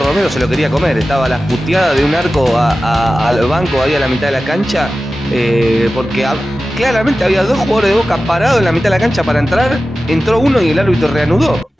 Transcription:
<<
  \new Staff \with { instrumentName = "Distorted electric guitar" } { \clef bass \time 4/4 \key des \mixolydian \tempo 4 = 124 <aes, ees aes>8 <aes, ees>8 <aes, ees>8 <aes, ees>8 <aes, ees>8 <aes, ees>8 <aes, ees>8 <aes, ees aes>8 | <aes, ees aes>8 <aes, ees>8 <aes, ees>8 <aes, ees>8 <aes, ees>8 <aes, ees>8 <aes, ees>8 <aes, ees aes>8 | <des aes des'>8 <des aes>16 <des aes>16 <des aes>8 <des aes>16 <des aes>16 <des aes>8 <des aes>16 <des aes>16 <des aes>8 <des aes>16 <des aes>16 | <des aes>8 <des aes>16 <des aes>16 <des aes>8 <des aes>16 <des aes>16 <des aes>8 <des aes>16 <des aes>16 <des aes>8 <des aes>16 <des aes>16 |
<ees, bes, ees>8 <ees, bes,>16 <ees, bes,>16 <ees, bes,>8 <ees, bes,>16 <ees, bes,>16 <ees, bes,>8 <ees, bes,>16 <ees, bes,>16 <ees, bes,>8 <ees, bes,>16 <ees, bes,>16 | <ees, bes,>8 <ees, bes,>16 <ees, bes,>16 <ees, bes,>8 <ees, bes,>16 <ees, bes,>16 <ees, bes,>8 <ees, bes,>16 <ees, bes,>16 <ees, bes,>8 <ees, bes,>16 <ees, bes,>16 | }
  \new Staff \with { instrumentName = "Picked electric bass" } { \clef bass \time 4/4 \key des \mixolydian aes,,4 aes,,8 ees,8 aes,,8 aes,,8 aes,,4 | aes,,4 aes,,8 ees,8 aes,,8 aes,,8 aes,,4 | des,8 aes,8 des8 des,8 des,8 des,8 des,8 des,8 | des,8 des,8 des,8 des,8 des,8 ces,8 des,8 des,8 |
ees,,8 bes,,8 ees,8 ees,,8 ees,,8 ees,,8 ees,,8 ees,,8 | ees,,8 ees,,8 ees,,8 ees,,8 ees,,8 des,8 ees,,8 c,8 | }
  \new DrumStaff \with { instrumentName = "Drums" } \drummode { \time 4/4 <cymc bd>8 cymr16 bd16 <cymr sn>8 <bd cymr>8 <bd cymr>8 <bd cymr>8 <cymr sn>8 cymr8 | <bd cymr>8 cymr16 bd16 <cymr sn>8 <bd cymr>8 <bd sn>16 bd8 sn16 toml8 tomfh16 tomfh16 | r4 r4 r4 r4 | r4 r4 r4 r4 |
r4 r4 r4 r4 | r4 r4 r4 r4 | }
>>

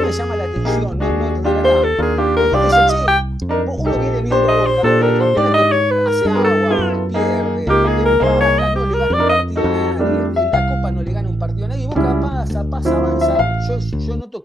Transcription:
<<
  \new Staff \with { instrumentName = "Alto saxophone" } { \time 4/4 \key bes \major \tempo 4 = 168 aes'2 r2 | r8 c''8 a'8 aes'8 g'8 bes'8 d''8 f''8 | ees''8 g''8 r2. | r8 ees''8 c''8 a'8 bes'8 c''8 d''8 ees''8 |
des''8 ces''8 bes'8 aes'8 a'4. r8 | r4. g'8 aes'8 bes'8 c''8 des''8 | ees''8 g'8 bes'8 d''8 ees''8 r4. | \key f \major r1 |
r1 | r1 | }
  \new Staff \with { instrumentName = "Grand piano" } { \time 4/4 \key bes \major << { r4. r16 <bes ees' g' aes'>16 r8. <d' fis' aes'>8. r8 | <d' f' g'>4 r8 <d' f' bes'>16 r16 <d' f' g'>8. r16 <d' f' g'>4 | r4. r16 <d' ees' bes'>16 r8. <ees' g' a'>8. r8 | <d' g' c''>4 r8 <d' g' c''>16 r16 <d' g' a'>8. r16 <d' g' d''>4 |
r4. r16 <ces' ges' bes'>16 r8. <b e' f' a'>8. r8 | <bes ees' aes'>4 r8 <bes ees' bes'>16 r16 <bes ees' aes'>8. r16 <bes ees' aes'>4 | r4. r16 <d' ees' bes'>16 r8. <ees' ges' a'>8. r8 | \key f \major r4 e''8 f''4 r4. |
r1 | r4 e''8 <e'' f''>4 r4. | } \\ { r1 | r1 | r1 | r1 |
r1 | r1 | r1 | <g a d'>8 r2. r8 |
r4. <g cis' e'>8 r2 | <f c' e'>4. r2 r8 | } >> }
  \new Staff \with { instrumentName = "Fingered electric bass" } { \clef bass \time 4/4 \key bes \major f,4. bes,,4 cis,8 ees,4~ | ees,4. ees,4. c,4~ | c,4. f,4 c,8 bes,,4~ | bes,,4. bes,4. aes,4~ |
aes,4. g,4. ges,4~ | ges,4. des,4. c,4~ | c,4. f,4. f,4~ | \key f \major f,4. c,4. a,,4~ |
a,,4. cis,4 cis,8 d,4~ | d,4. a,,4. d,4 | }
>>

